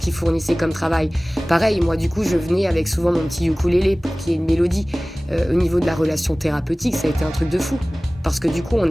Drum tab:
CC |----------------|----------------|----------------|----------------|
HH |x-x-x-x-x-x-x-x-|x-x-x-x-x-x-x-x-|x-x-x-x-x-x-x-x-|x-x-x-x---------|
SD |----o--o----o--o|----oo------o--o|----oo------o---|----oo--------oo|
BD |o-o-----o-o-----|o-o-----o-o---o-|o-o-----o-o-----|o-o-----o-------|

CC |x---------------|
HH |--x-x-x-x-x-x-x-|
SD |----oo-o----o---|
BD |o-o---o-o-o---o-|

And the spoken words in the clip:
qu'ils fournissaient comme travail. Pareil, moi, du coup, je venais avec souvent mon petit ukulélé pour qu'il y ait une mélodie. Euh, au niveau de la relation thérapeutique, ça a été un truc de fou. Parce que du coup, on